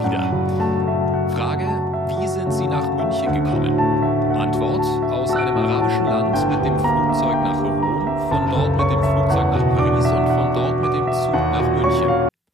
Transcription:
<<
  \new Staff \with { instrumentName = "Grand piano" } { \time 3/4 \key fis \phrygian \tempo 4 = 59 << { r8 a''8 r2 | r8 a''8 r4 <a'' e''' fis''' d''''>4 | r8 bes''8 r4. cis'''8 | r8 d'''8 r4. des'''8 | } \\ { fis''16 fis'8 e''16 fis''16 fis'16 a''16 e''16 fis'16 cis16 a''16 e''16 | fis''16 fis'8 e''16 fis''16 fis'16 a''16 e''16 fis'16 a,16 a''16 e''16 | g''16 g'8 e''16 g''16 g'16 bes''16 e''16 a''16 a'8 e''16 | fis''16 fis'8 e''16 fis''16 fis'16 d'''16 e''16 ges''16 ges'8 f''16 | } >> }
  \new Staff \with { instrumentName = "Grand piano" } { \clef bass \time 3/4 \key fis \phrygian fis,16 cis16 a8 r4 r16 a16 cis16 a16 | d,16 a,16 a8 r4 r16 a16 a,16 a16 | g,,16 d,16 bes8 r4 fis,,16 cis,16 cis'8 | e,16 b,16 d'8 r4 ees,16 bes,16 des'8 | }
>>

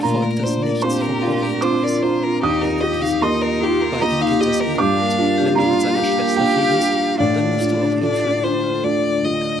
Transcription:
<<
  \new Staff \with { instrumentName = "Violin" } { \time 3/4 \key bes \major \tempo 4 = 75 f'16 bes'16 c''16 d''16 c''16 bes'16 f'16 bes'16 c''16 d''16 c''16 bes'16 | g'16 bes'16 ees''16 f''16 ees''16 bes'16 g'16 bes'16 ees''16 f''16 ees''16 bes'16 | f''4 f''4 f''4 | d''4 d''8 c''8 d''8 ees''8 | }
  \new Staff \with { instrumentName = "Vibraphone" } { \time 3/4 \key bes \major bes'16 d''16 d''16 bes'16 f''16 bes''16 bes'16 d''16 r16 bes'16 bes''16 bes''16 | ees'16 g'16 g'16 ees'16 bes'16 ees''16 ees'16 g'16 r16 ees'16 ees''16 ees''16 | g'16 bes'16 bes'16 g'16 d''16 f''16 g'16 bes'16 r16 g'16 f''16 f''16 | d'16 f'16 f'16 d'16 a'16 d''16 d'16 f'16 r16 d'16 d''16 d''16 | }
  \new Staff \with { instrumentName = "Ambient pad" } { \time 3/4 \key bes \major <c' d' f'>2. | <bes f' g'>2.~ | <bes f' g'>2. | <d f' a'>2. | }
  \new Staff \with { instrumentName = "Cello" } { \time 3/4 \key bes \major r4 g'4 f'4 | ees'8 g'8 ees'8 f'8 g'4 | d'4 f'8 g'4. | d'2~ d'8 r8 | }
  \new Staff \with { instrumentName = "Felt piano" } { \time 3/4 \key bes \major << { bes''4 c'''4 d'''4 | ees'''4 c'''4 bes''4 | d'''4 bes''4 g''4 | f''2~ f''8 r8 | } \\ { bes,8 <d' f'>8 <c' d' f'>8 <d' f'>8 <c' d' f'>8 <d' f'>8 | ees,8 <f' g'>8 <bes f' g'>8 <f' g'>8 <bes f' g'>8 <f' g'>8 | g,8 <d' f'>8 <bes d' f'>8 <d' f'>8 <bes d' f'>8 <d' f'>8 | a,8 <d' f'>8 <a d' f'>8 <d' f'>8 <a d' f'>8 <d f'>8 | } >> }
>>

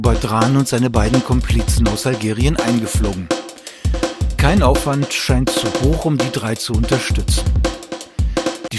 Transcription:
\new DrumStaff \with { instrumentName = "Drums" } \drummode { \time 4/4 \tempo 4 = 166 <hh bd>16 sn16 hh8 <hh sn>8 hh16 hh16 hh8 <hh bd>16 sn16 <hh sn>8 <hh bd>16 hh16 | <hh bd>16 sn16 <hh bd>16 bd16 <hh sn>16 hh16 hh16 sn16 hh8 <hh bd>8 <hh sn>16 <hh sn>16 hh16 sn16 | <hh bd>16 sn16 hh8 <hh sn>8 hh16 hh16 hh8 <hh bd>16 sn16 <hh sn>8 <hh bd>16 hh16 | <hh bd>16 sn16 <hh bd>16 bd16 <hh sn>16 hh16 hh16 sn16 hh8 <hh bd>8 <hh sn>16 <hh sn>16 <hh sn>16 <hh sn>16 |
<hh bd>16 sn16 hh8 <hh sn>8 hh16 hh16 hh8 <hh bd>16 sn16 <hh sn>8 <hh bd>16 hh16 | <hh bd>16 sn16 <hh bd>16 bd16 <hh sn>16 hh16 hh16 sn16 hh8 <hh bd>8 <hh sn>16 <hh sn>16 hh16 sn16 | }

